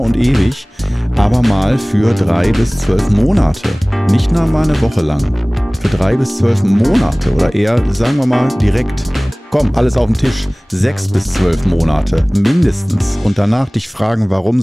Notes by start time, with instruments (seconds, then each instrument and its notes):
Already playing: wobble bass G1
0.07 shaker
0.23 wobble bass F1, closed hi-hat
0.34 wobble bass C2, snare
0.52 cross-stick, closed hi-hat
0.79 wobble bass G1, closed hi-hat
0.89 wobble bass A#1
1.17 tine electric piano A#3 D4 F4 G4, kick, shaker
1.34 kick, closed hi-hat
1.44 wobble bass G1, snare
1.62 closed hi-hat
1.72 tine electric piano A#3 D4 F4 G4
1.81 closed hi-hat
1.99 wobble bass G2
2.17 closed hi-hat
2.27 shaker
2.44 wobble bass F1, tine electric piano A#3 D4 F4 A#4, closed hi-hat
2.55 wobble bass G1, snare
2.72 wobble bass F1, cross-stick, closed hi-hat
2.82 snare
2.99 tine electric piano A#3 D4 F4 G4, closed hi-hat
3.09 wobble bass G1
3.37 tine electric piano A#3 D4 F4 G4, kick, cross-stick
3.54 closed hi-hat, shaker
3.64 snare
3.82 wobble bass G2, kick, closed hi-hat
3.92 tine electric piano A#3 D4 F4 G4
4.09 closed hi-hat
4.20 wobble bass G1, kick
4.37 closed hi-hat
4.47 shaker
4.64 wobble bass F1, closed hi-hat
4.74 wobble bass C2, snare
4.92 cross-stick, closed hi-hat
4.93 closed hi-hat
4.99 closed hi-hat
5.19 wobble bass G1, closed hi-hat
5.29 wobble bass A#1
5.57 tine electric piano A#3 D4 F4 G4, kick, shaker
5.74 kick, closed hi-hat
5.85 wobble bass G1, snare
6.02 closed hi-hat
6.12 tine electric piano A#3 D4 F4 G4
6.30 closed hi-hat
6.40 wobble bass G2
6.57 closed hi-hat
6.68 shaker
6.84 wobble bass F1, tine electric piano A#3 D4 F4 A#4, closed hi-hat
6.95 wobble bass G1, snare
7.12 wobble bass F1, cross-stick, closed hi-hat
7.22 snare
7.39 tine electric piano A#3 D4 F4 G4, closed hi-hat
7.67 closed hi-hat
7.77 wobble bass G1, tine electric piano A#3 D4 F4 G4, kick, cross-stick, shaker
7.95 closed hi-hat
8.05 snare
8.22 closed hi-hat
8.33 tine electric piano A#3 D4 F4 G4
8.50 closed hi-hat
8.60 wobble bass G1, kick
8.77 closed hi-hat
9.05 wobble bass F1, closed hi-hat
9.15 wobble bass C2, snare
9.32 cross-stick, closed hi-hat
9.60 wobble bass G1, closed hi-hat
9.70 wobble bass A#1
9.98 kick
10.15 kick, closed hi-hat
10.25 wobble bass G1, snare
10.42 closed hi-hat
10.70 closed hi-hat
10.80 wobble bass G2
10.98 closed hi-hat
11.05 closed hi-hat
11.08 closed hi-hat
11.14 closed hi-hat
11.17 closed hi-hat
11.25 wobble bass F1, closed hi-hat
11.35 wobble bass G1, snare
11.52 wobble bass F1, cross-stick, closed hi-hat
11.80 closed hi-hat
11.90 wobble bass G1
12.18 kick, cross-stick
12.35 closed hi-hat
12.46 snare
12.62 wobble bass G2, kick, closed hi-hat
12.90 closed hi-hat
13.00 wobble bass G1, tine electric piano A#3 D4 F4 G4, kick, crash